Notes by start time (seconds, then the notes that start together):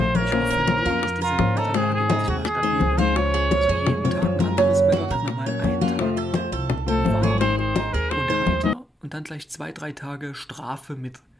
Already playing: A#1 F3 C5
0.00 A3 C4 F4
0.15 A#4 C#5, high conga
0.32 F3 A#3 C#4 F4, high bongo, high conga
0.50 A#4, high conga
0.67 F3 A#3 C#4 F4, high bongo, high conga
0.85 F2 A#3 C#4 F4, high bongo, high conga
1.03 muted nylon-string guitar stroke, high bongo, high conga
1.21 F4 A#4, high bongo, high conga
1.39 G#2 F3 A#3 C#4 F4, high bongo, low bongo, high conga
1.57 D#4 A4, high bongo, high conga
1.74 D#3 G#3 C4 D#4 G#4, high bongo, high conga
1.92 G#4, high bongo, high conga
2.09 G#3 C4 D#4 G#4, high bongo, high conga
2.27 D#2 F#4 G#4, high bongo
2.45 G#4, muted nylon-string guitar stroke, high bongo, high conga
2.62 G#3 C4 D#4 G#4 C5, high conga
2.80 C#2 G#3 C4 D#4 G#4, high bongo, low bongo, high conga
2.98 G#3 C4 D#4 F4 G#4 C5, high bongo, high conga
3.16 C#3 F3 G#3 F4 C#5, high bongo, high conga
3.34 G#4, high bongo, high conga
3.51 F3 G#3 F4 C#5, high bongo, high conga
3.69 F2 G#4, high bongo
3.87 muted nylon-string guitar stroke, high bongo, high conga, low conga
4.04 F3 G#3 C4 F4 C#5, high conga, low conga
4.22 F#2 F3 G#3 C4 F4, high bongo, low bongo, high conga
4.39 F3 G#3 C4 F4 A#4, high bongo, high conga
4.57 C#3 F#3 A#3 C#4 F#4, high bongo, high conga
4.75 high bongo, high conga
4.92 F#3 A#3 C#4 F#4, high bongo, high conga
5.10 A#2 A#4, high bongo
5.28 muted nylon-string guitar stroke, high bongo, high conga
5.46 F#3 A#3 C#4 F#4 C#5, high conga
5.63 F2 F#3 A#3 C#4 F#4, high bongo, low bongo, high conga
5.81 F#3 A#3 C#4 F4 F#4, high bongo, high conga
5.99 C3 F3 A3 C4 F4, high bongo, high conga
6.17 A4, high bongo, high conga
6.34 F3 A3 C4 F4 C5, high bongo, high conga
6.52 C2 A4, high bongo
6.69 muted nylon-string guitar stroke, high bongo, high conga, low conga
6.87 F3 A3 C4 F4 A4 C5, high conga
7.04 G#1 F3 A3 C4 F4, high bongo, low bongo, high conga
7.22 F3 A3 C4 F4 G#4 C#5, high bongo, high conga
7.39 D#3 G#3 C4 D#4 G#4 C5, high bongo
7.58 C5, high bongo, high conga
7.75 G#3 D#4 G#4, high bongo, high conga
7.93 D#2 G#4 A#4, high bongo
8.10 C5, muted nylon-string guitar stroke, high bongo, high conga
8.29 G#3 C4 D#4 G#4 C5, high conga
8.46 D#2 G#3 C4 D#4 G#4, high bongo, low bongo, high conga
8.64 G#3 C4 D#4 G#4 D#5, high bongo, high conga